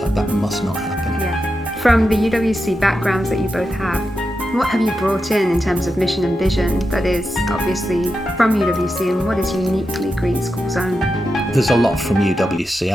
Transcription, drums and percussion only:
0.05 shaker medium
0.28 shaker medium
0.51 shaker medium
0.74 shaker medium
0.97 shaker medium
1.19 shaker medium
1.43 shaker medium
1.65 shaker medium
1.89 shaker soft
2.12 shaker medium
2.34 shaker medium
2.57 shaker medium
2.80 shaker medium
3.03 shaker medium
3.14 shaker soft
3.26 shaker medium
3.48 shaker medium
3.71 shaker medium
3.94 shaker medium
4.17 shaker medium
4.39 shaker medium
4.63 shaker medium
4.86 shaker medium
5.08 shaker medium
5.31 shaker medium
5.54 shaker medium
5.76 shaker medium
5.99 shaker medium
6.45 shaker medium
6.68 shaker medium
6.91 shaker medium
7.14 shaker medium
7.37 shaker medium
7.60 shaker medium
7.83 shaker medium
8.06 shaker medium
8.29 shaker medium
8.51 shaker medium
8.73 shaker medium
8.97 shaker loud
9.20 shaker medium
9.42 shaker loud
9.55 shaker soft
9.66 shaker medium
9.89 shaker medium
10.12 shaker medium
10.35 shaker medium
10.46 shaker soft
10.57 shaker medium
10.80 shaker medium
10.91 shaker soft

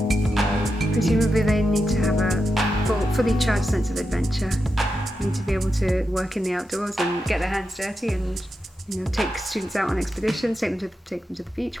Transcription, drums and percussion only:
0.11 claves medium
0.11 shaker medium
0.25 kick loud
0.25 shaker soft
0.38 clap medium
0.38 shaker soft
0.65 kick medium
0.65 shaker medium
0.81 claves medium
0.81 shaker soft
0.94 shaker soft
1.08 kick loud
1.08 shaker soft
1.21 shaker medium
1.36 shaker soft
1.48 kick loud
1.48 shaker soft
1.76 shaker medium
1.91 shaker soft
2.03 shaker soft
2.18 shaker soft
2.31 shaker medium
2.46 shaker soft
2.58 clap medium
2.58 shaker soft
2.86 kick loud
2.86 shaker medium
3.01 shaker soft
3.14 shaker soft
3.29 shaker soft
3.41 shaker medium
3.56 shaker soft
3.68 kick loud
3.68 shaker soft
3.96 shaker medium
4.11 shaker soft
4.24 shaker soft
4.39 shaker soft
4.51 shaker medium
4.66 kick loud
4.66 shaker soft
4.79 clap medium
4.79 shaker soft
5.06 shaker medium
5.22 shaker soft
5.34 shaker soft
5.48 kick loud
5.48 shaker soft
5.61 shaker medium
5.76 shaker soft
5.88 kick loud
5.88 shaker soft
6.17 shaker medium
6.32 shaker soft
6.44 shaker soft
6.59 shaker soft
6.72 shaker medium
6.87 shaker soft
6.99 clap medium
6.99 shaker soft
7.26 kick loud
7.26 shaker medium
7.42 shaker soft
7.54 shaker soft
7.69 shaker soft
7.82 shaker medium
7.97 shaker soft
8.09 kick loud
8.09 shaker soft
8.37 shaker medium
8.52 shaker soft
8.64 shaker soft
8.79 shaker soft
8.92 shaker medium
9.06 kick medium
9.06 shaker soft
9.19 clap medium
9.19 shaker soft
9.34 shaker soft
9.46 shaker medium
9.61 shaker soft
9.74 shaker soft
9.89 kick medium
9.89 shaker soft
10.01 shaker medium
10.16 shaker soft
10.29 snare medium

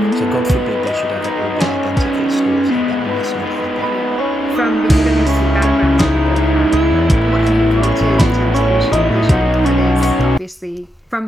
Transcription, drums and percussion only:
0.12 closed hi-hat medium
0.49 kick medium
0.49 closed hi-hat medium
0.87 closed hi-hat medium
1.24 closed hi-hat medium
1.61 snare loud
1.61 closed hi-hat medium
1.97 kick medium
1.97 closed hi-hat medium
2.34 closed hi-hat medium
4.90 kick loud
4.90 closed hi-hat medium
4.90 crash loud
5.27 closed hi-hat medium
5.62 closed hi-hat medium
5.99 kick medium
5.99 snare loud
5.99 closed hi-hat medium
6.36 closed hi-hat medium
6.72 closed hi-hat medium
7.10 kick loud
7.10 closed hi-hat medium
7.47 closed hi-hat medium
7.83 closed hi-hat medium
8.20 kick medium
8.20 snare loud
8.20 closed hi-hat medium
8.56 closed hi-hat medium
8.93 closed hi-hat medium
9.29 kick loud
9.29 closed hi-hat medium
9.66 closed hi-hat medium
10.03 closed hi-hat medium

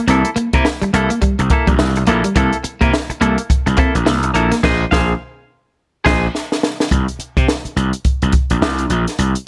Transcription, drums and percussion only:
0.08 closed hi-hat medium
0.25 closed hi-hat soft
0.36 closed hi-hat medium
0.53 kick loud
0.53 closed hi-hat medium
0.65 snare medium
0.82 closed hi-hat soft
0.94 closed hi-hat medium
1.10 closed hi-hat medium
1.22 kick medium
1.22 closed hi-hat medium
1.39 closed hi-hat soft
1.50 kick medium
1.50 closed hi-hat medium
1.67 kick loud
1.67 closed hi-hat soft
1.79 snare loud
1.96 closed hi-hat medium
2.07 closed hi-hat medium
2.24 closed hi-hat medium
2.36 kick loud
2.36 closed hi-hat medium
2.53 closed hi-hat soft
2.64 closed hi-hat medium
2.81 kick loud
2.81 closed hi-hat medium
2.94 snare medium
3.10 closed hi-hat soft
3.22 closed hi-hat medium
3.38 closed hi-hat medium
3.50 kick medium
3.50 closed hi-hat medium
3.67 closed hi-hat soft
3.77 kick medium
3.77 closed hi-hat medium
3.95 closed hi-hat soft
4.07 snare loud
4.23 closed hi-hat medium
4.35 closed hi-hat medium
4.52 snare soft
4.52 closed hi-hat medium
4.64 kick loud
4.64 snare medium
4.64 crash medium
4.92 kick loud
4.92 snare loud
6.06 kick loud
6.06 snare loud
6.06 crash medium
6.35 snare soft
6.52 snare medium
6.63 snare medium
6.80 snare medium
6.91 kick loud
6.91 closed hi-hat medium
7.08 closed hi-hat soft
7.20 closed hi-hat medium
7.37 kick medium
7.37 closed hi-hat soft
7.48 snare medium
7.65 closed hi-hat soft
7.77 closed hi-hat medium
7.93 closed hi-hat soft
8.05 kick medium
8.05 closed hi-hat medium
8.22 closed hi-hat soft
8.32 kick medium
8.32 closed hi-hat medium
8.50 closed hi-hat soft
8.62 snare loud
8.78 closed hi-hat soft
8.90 closed hi-hat medium
9.07 snare soft
9.07 closed hi-hat medium
9.19 closed hi-hat medium
9.35 closed hi-hat soft

